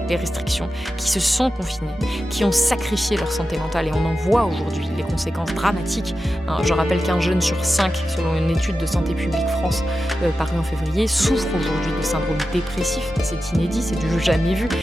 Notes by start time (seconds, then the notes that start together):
Already playing: C2 G3 A#3 C4 E4 F#4 A#4 D5 E5 F#5 C6
0.08 closed hi-hat
0.47 C2, kick, closed hi-hat
0.85 A#1, clap, closed hi-hat
1.24 closed hi-hat
1.62 A1, closed hi-hat
1.98 B1 G#3 B3 G#4 D#5 G#5, kick, closed hi-hat
2.03 C#4 D#4 B4
2.08 F4
2.14 F#4
2.40 A#4, closed hi-hat
2.79 closed hi-hat
3.17 A#4, clap, closed hi-hat
3.55 G#1 B4, closed hi-hat
3.93 C#2 G#4, kick, closed hi-hat
4.31 E2 G3 A#3 D4 E4 G4 D5 E5 A#5, kick, closed hi-hat
4.36 G4
4.70 closed hi-hat
5.09 E2, kick, closed hi-hat
5.46 A1 F3 A3 C#4 E4 C#5 E5 A5, clap, closed hi-hat
5.51 G4
5.86 closed hi-hat
6.24 C#2, kick, closed hi-hat
6.58 F3 C4 G#4
6.63 D2 D3 F3 A3 C4 D4 E4 A4 D5 E5 D6, kick, closed hi-hat
6.69 A4
7.01 B4, closed hi-hat
7.41 C5, closed hi-hat
7.78 clap, closed hi-hat
8.17 C5, closed hi-hat
8.55 B1 D5, kick, closed hi-hat
8.91 C2 G3 C4 E5 A#5, kick, closed hi-hat
8.95 D4 E4
9.00 A#4
9.32 E5, closed hi-hat
9.65 B4
9.71 C5, kick, closed hi-hat
10.09 G4, clap, closed hi-hat
10.48 closed hi-hat
10.86 closed hi-hat
11.20 G3 C4
11.24 F1 D3 G3 A3 D4 F4 A4 F5 G5 D6, kick, closed hi-hat
11.30 A4
11.63 B4, closed hi-hat
12.02 C5, closed hi-hat
12.40 clap, closed hi-hat
12.78 C5, closed hi-hat
13.16 G1 D5, kick, closed hi-hat
13.54 A1 G3 A3 C4 E4 E5 G5 C6, kick, closed hi-hat
13.58 A4
13.93 C5, closed hi-hat
14.26 E5
14.32 D5, kick, closed hi-hat
14.69 D2 F#3 C4 D4 E4 C5 F#5 D6, clap, closed hi-hat
14.74 A4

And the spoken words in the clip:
les restrictions, qui se sont confinés, qui ont sacrifié leur santé mentale et on en voit aujourd'hui les conséquences dramatiques. Hein, je rappelle qu'un jeune sur cinq, selon une étude de Santé publique France euh, parue en février, souffre aujourd'hui de syndrome dépressif. C'est inédit, c'est du jamais vu.